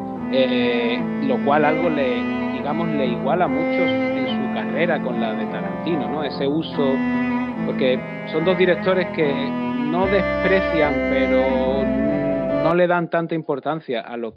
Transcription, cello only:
0, 0, Header, 1, 2, 480
1, 0, Start_track
1, 0, Tempo, 821918
1, 94, Time_signature, 4, 2, 24, 8
1, 7424, End_track
2, 0, Start_track
2, 0, Title_t, "Cello"
2, 0, Program_c, 0, 42
2, 119, Note_on_c, 0, 59, 69
2, 588, Note_on_c, 0, 57, 73
2, 597, Note_off_c, 0, 59, 0
2, 949, Note_on_c, 0, 60, 73
2, 957, Note_off_c, 0, 57, 0
2, 1073, Note_on_c, 0, 59, 79
2, 1082, Note_off_c, 0, 60, 0
2, 1544, Note_off_c, 0, 59, 0
2, 1550, Note_on_c, 0, 57, 85
2, 1878, Note_off_c, 0, 57, 0
2, 2028, Note_on_c, 0, 60, 81
2, 2499, Note_on_c, 0, 57, 67
2, 2508, Note_off_c, 0, 60, 0
2, 2977, Note_off_c, 0, 57, 0
2, 2979, Note_on_c, 0, 57, 70
2, 3214, Note_on_c, 0, 55, 69
2, 3223, Note_off_c, 0, 57, 0
2, 3694, Note_off_c, 0, 55, 0
2, 3936, Note_on_c, 0, 59, 86
2, 4391, Note_off_c, 0, 59, 0
2, 4409, Note_on_c, 0, 57, 73
2, 4647, Note_on_c, 0, 56, 75
2, 4656, Note_off_c, 0, 57, 0
2, 5370, Note_off_c, 0, 56, 0
2, 5391, Note_on_c, 0, 59, 78
2, 5869, Note_on_c, 0, 62, 74
2, 5878, Note_off_c, 0, 59, 0
2, 6350, Note_on_c, 0, 60, 77
2, 6358, Note_off_c, 0, 62, 0
2, 6709, Note_on_c, 0, 59, 66
2, 6718, Note_off_c, 0, 60, 0
2, 6821, Note_off_c, 0, 59, 0
2, 6836, Note_on_c, 0, 57, 79
2, 7073, Note_on_c, 0, 55, 71
2, 7081, Note_off_c, 0, 57, 0
2, 7303, Note_off_c, 0, 55, 0
2, 7311, Note_on_c, 0, 62, 88
2, 7424, Note_off_c, 0, 62, 0
2, 7424, End_track
0, 0, End_of_file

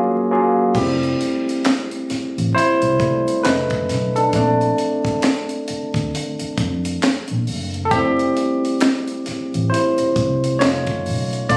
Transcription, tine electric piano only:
0, 0, Header, 1, 2, 480
1, 0, Start_track
1, 0, Key_signature, -1, "major"
1, 0, Tempo, 895522
1, 403, Time_signature, 4, 2, 24, 8
1, 6197, End_track
2, 0, Start_track
2, 0, Title_t, "Tine electric piano"
2, 0, Program_c, 0, 4
2, 0, Note_on_c, 0, 54, 76
2, 0, Note_on_c, 0, 58, 66
2, 0, Note_on_c, 0, 61, 72
2, 0, Note_on_c, 0, 65, 74
2, 0, Note_on_c, 0, 68, 79
2, 23, Control_c, 0, 64, 127
2, 125, Note_off_c, 0, 54, 0
2, 126, Note_off_c, 0, 58, 0
2, 127, Note_off_c, 0, 61, 0
2, 128, Note_off_c, 0, 65, 0
2, 130, Note_off_c, 0, 68, 0
2, 167, Note_on_c, 0, 54, 67
2, 168, Note_on_c, 0, 58, 63
2, 170, Note_on_c, 0, 61, 59
2, 173, Note_on_c, 0, 65, 60
2, 174, Note_on_c, 0, 68, 69
2, 368, Note_off_c, 0, 54, 0
2, 368, Note_off_c, 0, 58, 0
2, 369, Note_off_c, 0, 61, 0
2, 370, Note_off_c, 0, 65, 0
2, 371, Note_off_c, 0, 68, 0
2, 402, Note_on_c, 0, 55, 57
2, 406, Note_on_c, 0, 57, 51
2, 406, Note_on_c, 0, 67, 86
2, 409, Note_on_c, 0, 64, 60
2, 410, Note_on_c, 0, 60, 70
2, 411, Control_c, 0, 64, 0
2, 520, Control_c, 0, 64, 127
2, 1101, Note_off_c, 0, 55, 0
2, 1103, Note_off_c, 0, 57, 0
2, 1104, Note_off_c, 0, 64, 0
2, 1345, Note_off_c, 0, 60, 0
2, 1364, Note_on_c, 0, 72, 110
2, 1370, Note_on_c, 0, 64, 85
2, 1393, Note_off_c, 0, 67, 0
2, 1603, Note_off_c, 0, 64, 0
2, 1606, Note_on_c, 0, 55, 50
2, 1606, Note_on_c, 0, 57, 46
2, 1609, Note_on_c, 0, 64, 50
2, 1823, Note_off_c, 0, 55, 0
2, 1823, Note_off_c, 0, 57, 0
2, 1825, Note_off_c, 0, 64, 0
2, 1841, Note_on_c, 0, 71, 91
2, 1844, Note_on_c, 0, 57, 56
2, 1847, Note_on_c, 0, 61, 51
2, 1849, Control_c, 0, 64, 0
2, 1851, Note_on_c, 0, 63, 73
2, 1858, Note_off_c, 0, 72, 0
2, 1938, Control_c, 0, 64, 127
2, 2228, Note_on_c, 0, 69, 83
2, 2236, Note_off_c, 0, 71, 0
2, 2240, Note_on_c, 0, 62, 69
2, 2302, Note_off_c, 0, 57, 0
2, 2304, Note_off_c, 0, 61, 0
2, 2305, Note_off_c, 0, 63, 0
2, 2330, Note_off_c, 0, 62, 0
2, 2330, Note_on_c, 0, 57, 54
2, 2331, Control_c, 0, 64, 0
2, 2334, Note_on_c, 0, 60, 46
2, 2336, Note_on_c, 0, 62, 67
2, 2418, Control_c, 0, 64, 127
2, 3025, Note_off_c, 0, 57, 0
2, 3027, Note_off_c, 0, 60, 0
2, 3028, Note_off_c, 0, 62, 0
2, 3165, Note_off_c, 0, 69, 0
2, 4209, Note_on_c, 0, 69, 86
2, 4240, Note_on_c, 0, 67, 114
2, 4241, Note_off_c, 0, 69, 0
2, 4244, Note_on_c, 0, 55, 62
2, 4248, Note_on_c, 0, 57, 52
2, 4250, Control_c, 0, 64, 0
2, 4251, Note_on_c, 0, 60, 82
2, 4252, Note_on_c, 0, 64, 61
2, 4347, Control_c, 0, 64, 127
2, 4940, Note_off_c, 0, 67, 0
2, 4945, Note_off_c, 0, 60, 0
2, 5197, Note_on_c, 0, 72, 80
2, 5202, Note_off_c, 0, 64, 0
2, 5208, Note_on_c, 0, 64, 55
2, 5662, Note_off_c, 0, 55, 0
2, 5664, Note_off_c, 0, 57, 0
2, 5664, Note_off_c, 0, 64, 0
2, 5677, Note_on_c, 0, 73, 86
2, 5682, Note_on_c, 0, 57, 48
2, 5685, Note_on_c, 0, 61, 51
2, 5689, Control_c, 0, 64, 0
2, 5689, Note_on_c, 0, 63, 56
2, 5690, Note_on_c, 0, 65, 60
2, 5694, Note_off_c, 0, 72, 0
2, 5777, Control_c, 0, 64, 127
2, 6019, Note_off_c, 0, 57, 0
2, 6020, Note_off_c, 0, 61, 0
2, 6022, Note_off_c, 0, 63, 0
2, 6145, Note_off_c, 0, 65, 0
2, 6160, Note_on_c, 0, 74, 97
2, 6162, Note_on_c, 0, 57, 52
2, 6164, Note_on_c, 0, 60, 49
2, 6169, Control_c, 0, 64, 0
2, 6171, Note_on_c, 0, 62, 63
2, 6171, Note_on_c, 0, 65, 77
2, 6175, Note_off_c, 0, 73, 0
2, 6197, Note_off_c, 0, 57, 0
2, 6197, Note_off_c, 0, 60, 0
2, 6197, Note_off_c, 0, 62, 0
2, 6197, Note_off_c, 0, 65, 0
2, 6197, Note_off_c, 0, 74, 0
2, 6197, End_track
0, 0, End_of_file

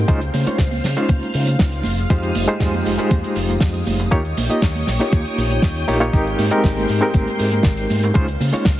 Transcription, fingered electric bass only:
0, 0, Header, 1, 3, 480
1, 0, Start_track
1, 0, Key_signature, -4, "major"
1, 0, Tempo, 504202
1, 79, Time_signature, 4, 2, 24, 8
1, 8373, End_track
2, 0, Start_track
2, 0, Title_t, "Fingered electric bass"
2, 0, Program_c, 0, 33
2, 80, Note_on_c, 0, 37, 95
2, 273, Note_off_c, 0, 37, 0
2, 320, Note_on_c, 0, 49, 87
2, 418, Note_off_c, 0, 49, 0
2, 560, Note_on_c, 0, 37, 91
2, 753, Note_off_c, 0, 37, 0
2, 799, Note_on_c, 0, 49, 82
2, 897, Note_off_c, 0, 49, 0
2, 1041, Note_on_c, 0, 37, 85
2, 1138, Note_off_c, 0, 37, 0
2, 1280, Note_on_c, 0, 49, 94
2, 1472, Note_off_c, 0, 49, 0
2, 1522, Note_on_c, 0, 37, 84
2, 1713, Note_off_c, 0, 37, 0
2, 1758, Note_on_c, 0, 29, 89
2, 1951, Note_off_c, 0, 29, 0
2, 2001, Note_on_c, 0, 41, 95
2, 2193, Note_off_c, 0, 41, 0
2, 2241, Note_on_c, 0, 29, 84
2, 2338, Note_off_c, 0, 29, 0
2, 2481, Note_on_c, 0, 41, 96
2, 2673, Note_off_c, 0, 41, 0
2, 2717, Note_on_c, 0, 29, 83
2, 2816, Note_off_c, 0, 29, 0
2, 2962, Note_on_c, 0, 41, 84
2, 3058, Note_off_c, 0, 41, 0
2, 3198, Note_on_c, 0, 29, 93
2, 3391, Note_off_c, 0, 29, 0
2, 3441, Note_on_c, 0, 41, 83
2, 3633, Note_off_c, 0, 41, 0
2, 3679, Note_on_c, 0, 29, 85
2, 3872, Note_off_c, 0, 29, 0
2, 3920, Note_on_c, 0, 39, 96
2, 4112, Note_off_c, 0, 39, 0
2, 4161, Note_on_c, 0, 34, 86
2, 4258, Note_off_c, 0, 34, 0
2, 4401, Note_on_c, 0, 39, 92
2, 4593, Note_off_c, 0, 39, 0
2, 4641, Note_on_c, 0, 34, 84
2, 4738, Note_off_c, 0, 34, 0
2, 4881, Note_on_c, 0, 39, 86
2, 4978, Note_off_c, 0, 39, 0
2, 5118, Note_on_c, 0, 34, 93
2, 5312, Note_off_c, 0, 34, 0
2, 5361, Note_on_c, 0, 39, 82
2, 5553, Note_off_c, 0, 39, 0
2, 5601, Note_on_c, 0, 34, 84
2, 5793, Note_off_c, 0, 34, 0
2, 5840, Note_on_c, 0, 32, 93
2, 6032, Note_off_c, 0, 32, 0
2, 6078, Note_on_c, 0, 44, 87
2, 6177, Note_off_c, 0, 44, 0
2, 6320, Note_on_c, 0, 32, 92
2, 6512, Note_off_c, 0, 32, 0
2, 6560, Note_on_c, 0, 44, 85
2, 6658, Note_off_c, 0, 44, 0
2, 6799, Note_on_c, 0, 32, 85
2, 6897, Note_off_c, 0, 32, 0
2, 7041, Note_on_c, 0, 44, 96
2, 7233, Note_off_c, 0, 44, 0
2, 7280, Note_on_c, 0, 32, 84
2, 7473, Note_off_c, 0, 32, 0
2, 7520, Note_on_c, 0, 44, 87
2, 7712, Note_off_c, 0, 44, 0
2, 7761, Note_on_c, 0, 37, 92
2, 7953, Note_off_c, 0, 37, 0
2, 7998, Note_on_c, 0, 49, 89
2, 8097, Note_off_c, 0, 49, 0
2, 8241, Note_on_c, 0, 37, 92
2, 8373, Note_off_c, 0, 37, 0
2, 8373, End_track
3, 0, Start_track
3, 0, Title_t, "Muted fingered electric bass strokes"
3, 442, Note_on_c, 9, 29, 40
3, 537, Note_off_c, 9, 29, 0
3, 4285, Note_on_c, 9, 29, 41
3, 4380, Note_off_c, 9, 29, 0
3, 8121, Note_on_c, 9, 29, 42
3, 8216, Note_off_c, 9, 29, 0
3, 8373, End_track
0, 0, End_of_file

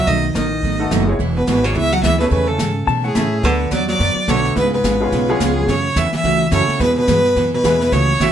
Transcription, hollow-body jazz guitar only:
0, 0, Header, 1, 2, 480
1, 0, Start_track
1, 0, Tempo, 280505
1, 125, Time_signature, 4, 2, 24, 8
1, 14223, End_track
2, 0, Start_track
2, 0, Title_t, "Hollow-body jazz guitar"
2, 0, Program_c, 0, 26
2, 130, Note_on_c, 0, 51, 76
2, 594, Note_off_c, 0, 51, 0
2, 615, Note_on_c, 0, 51, 74
2, 1785, Note_off_c, 0, 51, 0
2, 2340, Note_on_c, 0, 47, 70
2, 2516, Note_off_c, 0, 47, 0
2, 2541, Note_on_c, 0, 47, 75
2, 2808, Note_off_c, 0, 47, 0
2, 2808, Note_on_c, 0, 49, 71
2, 3003, Note_off_c, 0, 49, 0
2, 3015, Note_on_c, 0, 52, 81
2, 3292, Note_off_c, 0, 52, 0
2, 3292, Note_on_c, 0, 54, 86
2, 3485, Note_off_c, 0, 54, 0
2, 3494, Note_on_c, 0, 52, 83
2, 3754, Note_off_c, 0, 52, 0
2, 3775, Note_on_c, 0, 47, 77
2, 3953, Note_off_c, 0, 47, 0
2, 3973, Note_on_c, 0, 49, 73
2, 4233, Note_off_c, 0, 49, 0
2, 4260, Note_on_c, 0, 49, 71
2, 4929, Note_off_c, 0, 49, 0
2, 5216, Note_on_c, 0, 45, 67
2, 5895, Note_off_c, 0, 45, 0
2, 5895, Note_on_c, 0, 50, 63
2, 6369, Note_off_c, 0, 50, 0
2, 6380, Note_on_c, 0, 54, 73
2, 6637, Note_off_c, 0, 54, 0
2, 6654, Note_on_c, 0, 54, 71
2, 7279, Note_off_c, 0, 54, 0
2, 7344, Note_on_c, 0, 50, 79
2, 7814, Note_off_c, 0, 50, 0
2, 7823, Note_on_c, 0, 44, 73
2, 8079, Note_off_c, 0, 44, 0
2, 8111, Note_on_c, 0, 44, 76
2, 8993, Note_off_c, 0, 44, 0
2, 9079, Note_on_c, 0, 41, 73
2, 9731, Note_off_c, 0, 41, 0
2, 9731, Note_on_c, 0, 49, 73
2, 10233, Note_off_c, 0, 49, 0
2, 10233, Note_on_c, 0, 52, 75
2, 10495, Note_off_c, 0, 52, 0
2, 10515, Note_on_c, 0, 52, 78
2, 11130, Note_off_c, 0, 52, 0
2, 11186, Note_on_c, 0, 49, 77
2, 11622, Note_off_c, 0, 49, 0
2, 11677, Note_on_c, 0, 47, 74
2, 11925, Note_off_c, 0, 47, 0
2, 11947, Note_on_c, 0, 47, 76
2, 12830, Note_off_c, 0, 47, 0
2, 12908, Note_on_c, 0, 47, 80
2, 13526, Note_off_c, 0, 47, 0
2, 13591, Note_on_c, 0, 49, 78
2, 14070, Note_off_c, 0, 49, 0
2, 14070, Note_on_c, 0, 52, 82
2, 14223, Note_off_c, 0, 52, 0
2, 14223, End_track
0, 0, End_of_file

